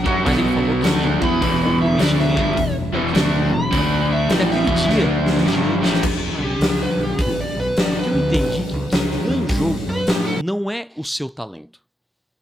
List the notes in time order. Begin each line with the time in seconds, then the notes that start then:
Already playing: F#5
0.04 F#2 F#3 C#4 F#4, kick
0.25 B1 B2 F#3 B3, kick, open hi-hat
0.82 D2 D3 A3 D4, snare, open hi-hat
1.20 E2 E3 B3 E4 B5, kick
1.41 E1 E2 B2 E3, kick, open hi-hat
1.82 E5
1.99 D2 D3 A3 D4 D5, snare, open hi-hat
2.19 E5, snare
2.36 G1 G2 D3 G3, kick
2.56 E1 E2 B2, kick, open hi-hat
2.93 E1 E2 B2 E3
3.13 D2 D3 A3 D4, snare, open hi-hat
3.50 E1 E2 B2 B5
3.71 D2 D3 A3 D4, kick, open hi-hat
4.12 E5
4.28 A1 A2 E3 A3, snare, open hi-hat
4.32 D5
4.50 E5, snare
4.67 E1 E2 B2 E3, kick
4.87 D2 D3 A3 D4, snare
5.26 snare
5.37 snare
5.45 G1 G2 D3 G3, snare
5.81 A1 A2 E3 A3, snare
5.94 snare
6.03 E1, kick, crash
6.39 B1
6.44 G4
6.60 C#2, snare, open hi-hat
6.83 B4
6.97 B1
7.03 G4
7.18 G#1 B4, kick, open hi-hat
7.41 D5
7.56 B1 B4
7.76 G#1 D5, snare, open hi-hat
7.99 B4
8.13 D2
8.34 A1, kick, open hi-hat
8.72 C#2
8.92 C#2, snare, open hi-hat
9.11 snare
9.29 E2
9.49 G2, kick, open hi-hat
9.87 F#2 B4
10.07 A2 G4, snare, open hi-hat
10.27 A4